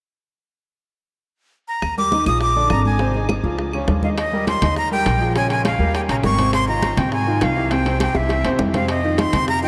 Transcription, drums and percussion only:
1.82 high bongo, high conga, claves
1.97 high conga
2.12 high bongo, high conga
2.26 high conga, claves
2.41 high bongo, high conga
2.56 high conga
2.70 high bongo, low bongo, high conga, claves
2.85 high conga
2.99 high bongo
3.14 high bongo, high conga
3.29 high bongo, high conga, claves
3.44 high bongo, high conga
3.58 high bongo, high conga
3.73 high bongo, high conga, claves
3.88 high bongo, low bongo, high conga
4.03 high conga
4.18 high bongo, high timbale
4.33 high conga
4.47 high bongo, high conga, high timbale
4.62 high conga, low conga, high timbale
4.76 high bongo, high conga
4.91 high conga
5.06 high bongo, low bongo, high conga, high timbale
5.35 high bongo, high conga, high timbale
5.50 high bongo, high conga, high timbale
5.65 high bongo, high conga, high timbale
5.80 high bongo, high conga
5.94 high bongo, high conga, high timbale
6.09 high bongo, high conga, high timbale
6.24 high bongo, low bongo, high conga
6.38 high conga, high timbale
6.53 high bongo, high conga, high timbale
6.68 high conga
6.83 high bongo, high conga, high timbale
6.97 high conga, low conga, high timbale
7.12 high bongo, high conga
7.27 high conga
7.41 high bongo, low bongo, high conga, high timbale
7.71 high bongo, high conga, high timbale
7.86 high bongo, high conga, high timbale
8.00 high bongo, high conga, high timbale
8.15 high bongo, high conga
8.29 high bongo, high conga, high timbale
8.45 high conga, high timbale
8.59 low bongo, high conga
8.74 low bongo, high conga, high timbale
8.88 high bongo, high timbale
9.04 high conga
9.18 high bongo, high conga, high timbale
9.33 high conga, low conga, high timbale
9.48 high bongo, high conga
9.64 high conga

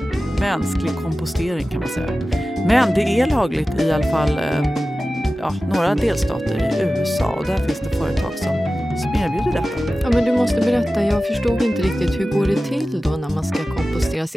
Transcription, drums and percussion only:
0.13 kick, open hi-hat
0.37 kick, closed hi-hat
0.62 closed hi-hat
0.75 kick
0.87 snare, closed hi-hat
1.12 closed hi-hat
1.35 kick, closed hi-hat
1.60 closed hi-hat
1.85 snare
1.97 high tom
2.08 mid tom
2.21 floor tom
2.32 kick, closed hi-hat
2.56 closed hi-hat
2.70 kick
2.81 snare, closed hi-hat
3.05 closed hi-hat
3.30 kick, closed hi-hat
3.54 closed hi-hat
3.67 kick
3.78 snare, closed hi-hat
4.03 kick, open hi-hat
4.27 kick, closed hi-hat
4.52 closed hi-hat
4.64 kick
4.76 snare, closed hi-hat
5.00 closed hi-hat
5.14 snare
5.25 kick, closed hi-hat
5.50 closed hi-hat
5.74 snare, closed hi-hat
5.98 kick, open hi-hat
6.22 kick, closed hi-hat
6.47 closed hi-hat
6.59 kick
6.71 snare, closed hi-hat
6.96 closed hi-hat
7.19 kick, closed hi-hat
7.45 closed hi-hat
7.57 kick
7.68 snare, closed hi-hat
7.82 snare
7.92 kick, open hi-hat
8.17 kick, snare
8.31 snare
8.42 snare
8.54 high tom
8.65 mid tom
8.79 mid tom
8.90 mid tom
9.04 mid tom
9.15 kick, snare
9.27 mid tom
9.39 mid tom
9.52 mid tom
9.64 snare
9.77 snare
9.87 floor tom
10.01 kick
10.12 kick, crash
10.37 closed hi-hat
10.50 kick
10.61 snare, closed hi-hat
10.87 snare, closed hi-hat
11.11 kick, closed hi-hat
11.35 closed hi-hat
11.48 kick
11.60 snare, closed hi-hat
11.83 kick, open hi-hat
12.08 kick, closed hi-hat
12.32 closed hi-hat
12.45 kick
12.56 snare, closed hi-hat
12.81 closed hi-hat
13.05 kick, closed hi-hat
13.29 closed hi-hat
13.54 snare, closed hi-hat
13.78 kick, open hi-hat
14.02 kick, closed hi-hat

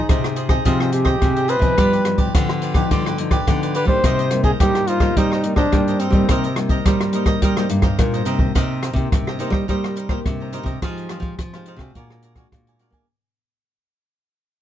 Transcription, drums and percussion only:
0.09 kick, cross-stick, closed hi-hat
0.24 cross-stick, closed hi-hat
0.36 closed hi-hat
0.49 kick, cross-stick, closed hi-hat
0.65 kick, closed hi-hat
0.80 cross-stick
0.92 closed hi-hat
1.05 kick, cross-stick
1.22 kick, cross-stick, closed hi-hat
1.36 closed hi-hat
1.49 closed hi-hat
1.62 kick, closed hi-hat
1.78 kick, cross-stick, closed hi-hat
1.93 closed hi-hat
2.05 cross-stick, closed hi-hat
2.18 kick, closed hi-hat
2.35 kick, cross-stick, closed hi-hat
2.49 cross-stick, closed hi-hat
2.62 closed hi-hat
2.74 kick, cross-stick, closed hi-hat
2.91 kick, closed hi-hat
3.06 cross-stick, closed hi-hat
3.18 closed hi-hat
3.31 kick, cross-stick, closed hi-hat
3.47 kick, cross-stick, closed hi-hat
3.63 closed hi-hat
3.75 closed hi-hat
3.88 kick
4.04 kick, cross-stick, closed hi-hat
4.19 closed hi-hat
4.31 cross-stick, closed hi-hat
4.44 kick, closed hi-hat
4.60 kick, cross-stick, closed hi-hat
4.75 cross-stick, closed hi-hat
4.87 closed hi-hat
5.00 kick, cross-stick, closed hi-hat
5.17 kick, closed hi-hat
5.32 cross-stick
5.44 closed hi-hat
5.56 kick, cross-stick
5.72 kick, cross-stick, closed hi-hat
5.88 closed hi-hat
6.00 closed hi-hat
6.12 kick, closed hi-hat
6.29 kick, cross-stick, closed hi-hat
6.44 closed hi-hat
6.56 cross-stick, closed hi-hat
6.69 kick, closed hi-hat
6.86 kick, cross-stick, closed hi-hat
7.01 cross-stick, closed hi-hat
7.13 closed hi-hat
7.26 kick, cross-stick, closed hi-hat
7.42 kick, closed hi-hat
7.57 cross-stick, closed hi-hat
7.69 closed hi-hat
7.82 kick, cross-stick, closed hi-hat
7.99 kick, cross-stick, closed hi-hat
8.14 closed hi-hat
8.26 closed hi-hat
8.39 kick
8.55 kick, cross-stick, closed hi-hat
8.83 cross-stick, closed hi-hat
8.96 kick, closed hi-hat
9.12 kick, cross-stick, closed hi-hat
9.27 cross-stick
9.40 closed hi-hat
9.52 kick, cross-stick
9.69 kick, closed hi-hat
9.84 cross-stick, closed hi-hat
9.97 closed hi-hat
10.09 kick, cross-stick
10.26 kick, cross-stick, closed hi-hat
10.53 closed hi-hat
10.66 kick, closed hi-hat
10.82 kick, cross-stick, closed hi-hat
10.97 closed hi-hat
11.09 cross-stick, closed hi-hat
11.22 kick, closed hi-hat
11.39 kick, cross-stick, closed hi-hat
11.54 cross-stick, closed hi-hat
11.66 closed hi-hat
11.79 kick, cross-stick, closed hi-hat
11.95 kick, closed hi-hat
12.10 cross-stick
12.22 closed hi-hat
12.36 kick, cross-stick, closed hi-hat
12.52 kick, cross-stick, closed hi-hat
12.67 closed hi-hat
12.79 closed hi-hat
12.92 kick, closed hi-hat

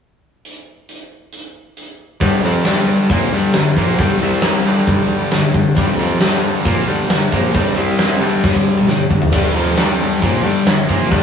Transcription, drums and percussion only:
0.45 closed hi-hat
0.89 closed hi-hat
1.33 closed hi-hat
1.77 closed hi-hat
2.21 kick, open hi-hat
2.65 snare, open hi-hat
2.76 snare
3.09 kick, open hi-hat
3.54 snare, open hi-hat
3.77 kick
3.98 kick, open hi-hat
4.42 snare, open hi-hat
4.87 kick, open hi-hat
5.32 snare, open hi-hat
5.54 kick
5.77 kick, open hi-hat
6.21 snare, open hi-hat
6.31 snare
6.64 kick, open hi-hat
7.10 snare, open hi-hat
7.32 kick
7.55 kick, open hi-hat
7.99 snare, open hi-hat
8.44 kick, snare
8.55 kick
8.77 mid tom
8.88 snare
9.11 kick
9.22 floor tom
9.32 kick, crash
9.78 snare, open hi-hat
10.22 kick, open hi-hat
10.67 snare, open hi-hat
10.89 kick
11.11 kick, open hi-hat

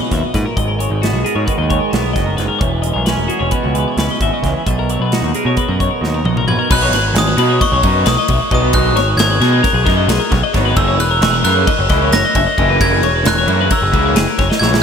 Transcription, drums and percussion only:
0.11 kick, snare, closed hi-hat
0.34 kick, snare, closed hi-hat
0.57 kick, closed hi-hat
0.80 closed hi-hat
1.03 snare, closed hi-hat
1.26 closed hi-hat
1.48 kick, closed hi-hat
1.70 kick, closed hi-hat
1.93 snare, closed hi-hat
2.16 kick, snare, closed hi-hat
2.38 snare, closed hi-hat
2.61 kick, closed hi-hat
2.83 closed hi-hat
3.06 snare, closed hi-hat
3.30 closed hi-hat
3.51 kick, closed hi-hat
3.75 closed hi-hat
3.98 snare, closed hi-hat
4.21 kick, closed hi-hat
4.44 kick, snare, closed hi-hat
4.67 kick, closed hi-hat
4.89 closed hi-hat
5.12 snare, closed hi-hat
5.34 closed hi-hat
5.57 kick, closed hi-hat
5.80 kick, closed hi-hat
6.04 snare
6.25 high tom
6.37 mid tom
6.48 mid tom
6.71 kick, crash
6.93 snare, ride
7.15 snare, ride
7.38 ride
7.61 kick, snare, ride
7.83 kick, ride
8.06 snare, ride
8.28 kick, ride
8.51 kick, ride
8.73 kick, ride
8.96 snare, ride
9.19 snare, ride
9.42 snare, ride
9.64 kick, snare, ride
9.87 kick, snare, ride
10.09 snare, ride
10.32 kick, snare, ride
10.54 kick, snare, ride
10.76 kick, ride
11.00 ride
11.22 snare, ride
11.45 snare, ride
11.67 kick, ride
11.89 kick, snare, ride
12.12 snare, ride
12.35 kick, ride
12.58 kick, ride
12.81 kick, ride
13.03 ride
13.25 snare, ride
13.48 ride
13.71 kick, ride
13.93 kick, ride
14.16 snare, ride
14.38 kick, snare, ride
14.52 snare
14.62 snare
14.74 snare

